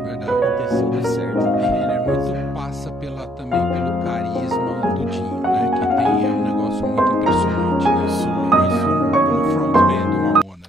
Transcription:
upright piano
Already playing: B2 G#3 C#4 F4 D#5
0.28 B4
0.42 C#5
0.70 A#2 F#3 C#4 F#4
1.04 A#4
1.33 G#2 G#3 C4 F#4
1.37 D#5
1.45 F5
1.54 D#5
1.63 F5
1.72 D#5
1.82 F5
1.89 D#5
2.06 C#2 G#3 C#4 F4 G#4 C#5
3.52 F2 F4 F5
3.70 C4
3.87 G#3
4.03 F4
4.35 C4
4.51 G#3 A#4 A#5
4.67 F4
4.83 F#2 G#4 G#5
5.00 A#3
5.15 F#3
5.31 C#4
5.44 F#4 F#5
5.60 A#3
5.73 F#3 G#5
5.82 F#5
5.90 C#4 F5
5.98 F#5
6.05 G#2 G#4 G#5
6.23 C4
6.38 G#3
6.53 D#4
6.83 C4
6.98 G#3 C5 C6
7.13 D#4
7.26 F2 A#4 A#5
7.41 G#3
7.57 F3
7.72 C#4
7.85 G#4 G#5
8.02 G#3
8.20 F3
8.37 C#4
8.52 F#2 D#5 D#6
8.71 A#3
8.85 D#3
9.01 C#4
9.13 C#5 C#6
9.30 A#3
9.44 D#3
9.61 C#4
9.74 F#2 C5 C6
9.91 G#3
10.05 D#3
10.22 D#4
10.35 D#6

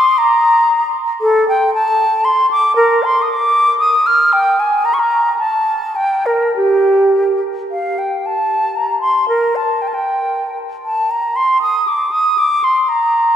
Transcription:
flute
Already playing: C6
0.18 A#5
1.21 A4
1.49 G5
1.74 A5
2.25 C6
2.51 D6
2.76 A#4
3.04 C6
3.22 D#6
3.30 D6
3.79 D#6
4.06 F6
4.33 G5
4.60 G#5
4.85 A#5
4.94 C#6
4.99 A#5
5.39 A5
5.96 G5
6.26 A#4
6.56 G4
7.72 F5
7.98 G5
8.26 A5
8.76 A#5
9.01 C6
9.29 A#4
9.56 A5
9.82 G5
9.88 A5
9.94 G5
10.85 A5
11.11 A#5
11.36 C6
11.62 D#6
11.88 D6
12.11 D#6
12.38 D6
12.64 C6
12.89 A#5

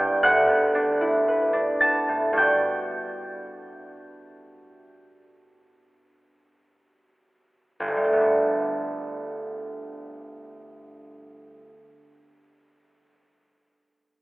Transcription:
harp
Already playing: C2 G3 B3 D4 E4 B4 D5 E5 G5 B5 D6 E6 G6
0.00 G2
0.23 D2 F#5 F#6
0.49 B3
0.75 D4
1.01 E4
1.28 B4
1.53 D4
1.80 B3 A5 A6
2.09 A2
2.33 G2 B3 D4 F#4
2.37 G5 G6
7.80 G1
7.88 D2
7.97 G3
8.04 A3
8.13 B3
8.21 D4

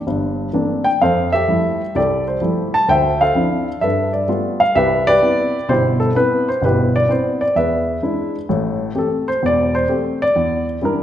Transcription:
grand piano
0.07 G1 G2
0.53 E3 A3 A#3 C4 D4
0.84 G5
1.01 F2 A4 C5 F5
1.32 G4 A4 E5
1.48 F3 G3 A3 E4
1.95 C2 G4 A4 D5
2.28 C5
2.41 F3 G3 A3 E4
2.74 A5
2.88 D2 C5 E5 G5
3.21 A4 C5 F5
3.35 F3 C4 D4 E4
3.81 G2 A4 B4 E5
4.13 D5
4.28 G3 A3 B3 F4
4.60 F5
4.75 C2 G4 B4 E5
5.07 G4 B4 D5
5.22 B3 C4 E4
5.69 G1 B2 E4 G4 C5
6.00 A4
6.15 B3 C4 E4 B4
6.49 C5
6.62 G1 B2 E4 G4 B4
6.96 D5
7.09 B3 C4 E4 C5
7.41 D5
7.56 E2 G#4 B4 E5
8.03 G#3 D4 E4
8.49 A1 A2
8.95 A3 C4 G4 A4
9.28 C5
9.43 E1 E2 D5
9.75 C5
9.89 A3 C4 G4
10.22 D5
10.36 E2
10.82 G3 D4 E4 A#4

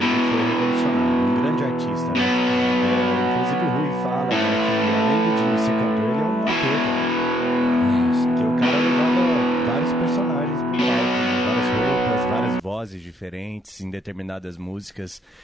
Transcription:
overdriven electric guitar
0.00 E2 B2 E3
2.15 B2 F#3 B3
4.31 A2 E3
4.35 A3
6.47 E2 B2 E3
8.63 E2 B2
8.67 E3
10.79 B2 F#3
10.83 B3

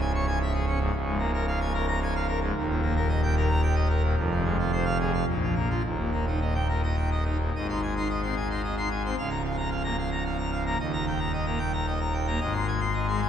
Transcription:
pipe organ
Already playing: C#1 C#2
0.01 G#5
0.15 C#5
0.27 G#5
0.42 E5
0.54 G#4
0.67 C#4
0.81 G#2
0.94 C#1 C#2
1.05 G#2
1.19 A#3
1.34 A#4
1.47 F5
1.61 G#5
1.74 A#4
1.88 A#5
2.03 G#5
2.16 F5
2.28 A#4
2.42 G#2
2.56 D#1 D#2
2.69 A#2
2.83 A#3
2.97 A#4
3.09 D#5
3.23 G5
3.37 A#4
3.49 A#5
3.62 G5
3.75 D#5
3.90 A#4
4.03 A#2
4.17 F1 F2
4.32 C3
4.45 G#3
4.59 F4
4.72 C5
4.85 F5
5.00 G#4
5.14 F5
5.27 A#1 A#2
5.42 F3
5.56 A#3
5.70 F4
5.84 D#1 D#2
5.98 A#2
6.13 A#3
6.27 D#4
6.41 D#5
6.55 G5
6.69 A#4
6.83 D#5
6.96 G5
7.11 D#5
7.25 D#4
7.41 A#2
7.56 G#1 G#2 D#5
7.69 D#4 C6
7.83 G#5
7.96 D#4 C6
8.10 D#5
8.23 C4 C6
8.37 G#5
8.50 D#4 C6
8.64 D#5
8.78 D#4 C6
8.91 G#5
9.05 C4 C6
9.18 C#1 C#2 F5
9.30 A#5
9.45 F5
9.57 A#5
9.70 F5
9.84 A#3 A#5
9.98 F5
10.11 A#5
10.25 F5
10.38 A#5
10.52 F5
10.66 A#3 A#5
10.80 D#1 D#2 D#5
10.93 A#5
11.07 G5
11.19 A#5
11.33 D#5
11.46 A#3 A#5
11.59 G5
11.73 A#5
11.86 D#5
12.00 A#5
12.14 G5
12.27 A#3 A#5
12.40 G#1 G#2 D#5
12.54 C6
12.68 G#5
12.81 C6
12.94 D#5
13.08 G#3 C6
13.22 G#5

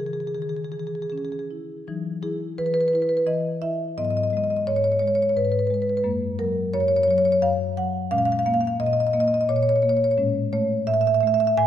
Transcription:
marimba
Already playing: C#3 E3
0.00 G#4
0.06 G#4
0.13 G#4
0.20 G#4
0.27 G#4
0.35 D#3 G#4
0.42 G#4
0.49 G#4
0.57 G#4
0.65 G#4
0.72 E3 G#4
0.79 G#4
0.87 G#4
0.95 G#4
1.02 G#4
1.10 C#4 G#4
1.18 G#4
1.25 G#4
1.32 G#4
1.39 G#4
1.51 E4
1.87 E3 F#3 D#4
2.23 E4 G#4
2.58 E3 B4
2.66 B4
2.74 B4
2.81 B4
2.88 B4
2.93 E4 B4
3.02 B4
3.09 B4
3.17 B4
3.27 E3 D#5
3.62 E4 E5
3.97 G#2 F#3 B3 D#5
4.05 D#5
4.10 D#5
4.17 D#5
4.23 D#5
4.30 G#3 D#5
4.37 D#5
4.44 D#5
4.50 D#5
4.57 D#5
4.67 G#2 C#5
4.76 C#5
4.84 C#5
4.92 C#5
4.99 G#3 C#5
5.08 C#5
5.15 C#5
5.22 C#5
5.29 C#5
5.37 G#2 B4
5.45 B4
5.52 B4
5.59 B4
5.67 G#3 B4
5.74 B4
5.82 B4
5.89 B4
5.97 B4
6.04 F#2 G#3 A#3
6.39 F#3 A#4
6.74 F#2 C#5
6.80 C#5
6.88 C#5
6.97 C#5
7.03 C#5
7.08 F#3 C#5
7.18 C#5
7.25 C#5
7.32 C#5
7.42 F#2 F5
7.77 F#3 F#5
8.11 A#2 G#3 C#4 F5
8.18 F5
8.25 F5
8.32 F5
8.39 F5
8.46 A#3 F5
8.54 F5
8.61 F5
8.67 F5
8.80 A#2 D#5
8.86 D#5
8.93 D#5
9.00 D#5
9.07 D#5
9.13 A#3 D#5
9.20 D#5
9.28 D#5
9.34 D#5
9.41 D#5
9.49 A#2 C#5
9.56 C#5
9.63 C#5
9.69 C#5
9.76 C#5
9.82 A#3 C#5
9.89 C#5
9.97 C#5
10.04 C#5
10.11 C#5
10.18 A2 G#3 C#4
10.53 A3 C#5
10.87 A2 E5
10.94 E5
11.01 E5
11.07 E5
11.14 E5
11.20 A3 E5
11.27 E5
11.34 E5
11.40 E5
11.47 E5
11.57 A2 G#5

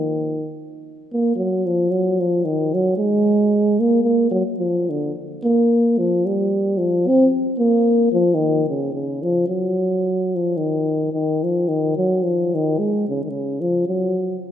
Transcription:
euphonium
Already playing: D#3
1.13 A#3
1.36 F#3
1.66 F3
1.91 F#3
2.20 F3
2.45 D#3
2.74 F#3
2.98 G#3
3.80 A#3
4.04 A#3
4.31 F#3
4.59 F3
4.90 D3
5.43 A#3
5.98 F3
6.26 G3
6.78 F3
7.08 C4
7.59 A#3
8.13 F3
8.35 D#3
8.69 C#3
8.93 C#3
9.23 F3
9.49 F#3
10.36 F3
10.57 D#3
11.13 D#3
11.44 F3
11.69 D#3
11.97 F#3
12.23 F3
12.55 D#3
12.79 G#3
13.09 C#3
13.25 D#3
13.30 C#3
13.61 F3
13.88 F#3

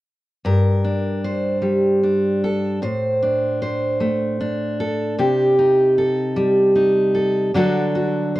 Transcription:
steel-string acoustic guitar
0.45 G2 A#4
0.84 D4
1.24 C5
1.62 G3
2.03 D4
2.44 A4
2.82 A2 C5
3.22 D4
3.62 C5
4.00 A3
4.41 D4
4.80 A4
5.19 C3 G4
5.59 D#4
5.98 A4
6.36 G3
6.76 D#4
7.15 A4
7.54 D3 F#3 D4 F#4 A4
7.95 F#4
8.36 C5

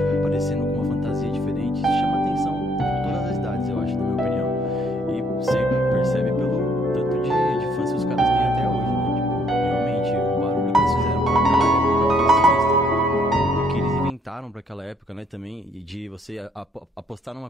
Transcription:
grand piano
Already playing: G1 G2 B4
0.11 D3
0.34 G3
0.58 B3
0.82 D4
1.07 G4
1.33 D4
1.59 B3
1.84 D4 G5
2.12 G4
2.38 D4
2.61 G3
2.79 C2 F#5
3.06 G2
3.30 G3
3.53 B3
3.76 E4
3.98 G4
4.18 B4 E5
4.43 G4
4.65 B4
4.85 G4
5.07 E4
5.30 G3
5.48 C2 C5
5.71 C3
5.91 F#3
6.12 A3
6.36 D4
6.58 F#4
6.84 A4
7.09 F#4
7.30 A4 A5
7.55 F#4
7.77 D4
7.98 F#3
8.18 B1 G5
8.42 B2
8.62 G3
8.85 B3
9.06 D4
9.28 G4
9.48 B4 F#5
9.71 D5
9.92 B4
10.15 G4
10.37 D4
10.57 G3
10.75 E1 E2 B5
10.99 B2
11.21 G#3
11.26 C#6
11.36 B5
11.41 C#4 A#5
11.54 B5
11.61 E4 C#6
11.84 G#4
12.03 C#5
12.10 D#6
12.19 C#6
12.26 E5 B5
12.37 C#6
12.44 C#5 B5
12.69 G#4
12.92 E4
13.13 G#3
13.32 F#1 F#2 A#5
13.56 C#3
13.77 F#3
13.98 C#4

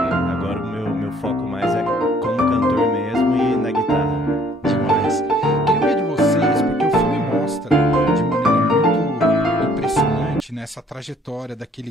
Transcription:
upright piano
Already playing: C2 C3 A#3 C4 E4 C5 E5 C6 E6
0.11 F1 F2 F5 C6 F6
0.48 A#1
0.85 A1
1.24 C2
1.62 A#1 A#2 F4 F5
1.86 C5 C6
2.00 A#3 D4 F4 A#4 A#5
2.24 C5 C6
2.38 F1 F2 D5 D6
2.62 C5 C6
2.77 A#3 D4 F4 A#4 F5 A#5
3.14 C2 C3 F4 F5
3.39 G4 G5
3.52 A3 D#4 F4
3.75 A4 A5
3.88 D2 D3 A#4 F5 A#5
4.26 A#3 D4 F4
4.64 G1 G2 D4 D5
4.89 A4 A5
5.03 A#3 D4 G4 G5
5.30 A4 A5
5.42 D1 D2 A#4 A#5
5.67 A4 A5
5.81 A#3 D4 G4 D5 G5
6.18 A1 A2 D4 D5
6.42 F#4 D5 F#5
6.55 A3 C4 D4
6.80 G4 G5
6.93 A#1 A#2 A4 A5
7.31 G3 A#3 D4
7.71 D2 D3 F4 F5
7.93 C5 C6
8.07 F3 A3 D4 A#4 A#5
8.32 C5 C6
8.44 A1 A2 D5 D6
8.70 A#4 A#5
8.84 F3 A3 D4 A4 F5 A5
9.20 A1 A2 E4 E5
9.45 F4 F5
9.59 G3 A3 C#4
9.83 G4 G5
9.96 D1 D2 A4 F5 A5
10.35 F3 C4 D4

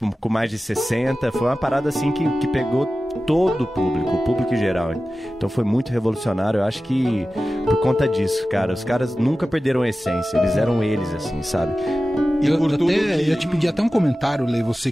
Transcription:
steel-string acoustic guitar
0.43 E3
0.76 G#4 B4
1.06 G#4 B4
1.34 B3 G#4 B4
1.66 D4 F#4
1.95 D4 F#4
2.24 E3 D4 F#4
2.58 E4
3.15 B3
3.47 G#4 B4
3.77 D4 F#4
4.04 E3 E4
4.35 B3
4.95 B3
5.24 G#4
5.86 E3
6.16 G#4
6.75 E3
7.05 F#3 G#4 B4
7.35 G#3 D4 F#4
7.64 A2 A4
7.95 E4
8.55 A2
8.86 B2
9.17 C#3
9.45 D3
9.76 A4
10.06 E5
10.35 B2 D#5
10.64 C3 D5
10.95 D3 B4
11.24 E3 F#4
11.57 E4
11.87 C#4
12.14 D4 E4
13.34 E5
13.92 E4 E5
14.23 E5
14.52 E5

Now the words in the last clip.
com mais de 60. Foi uma parada assim que, que pegou todo o público, o público em geral. Então foi muito revolucionário. Eu acho que por conta disso, cara, os caras nunca perderam a essência. Eles eram eles, assim, sabe? E eu, por eu tudo até, que- ia te pedir até um comentário, Lei, você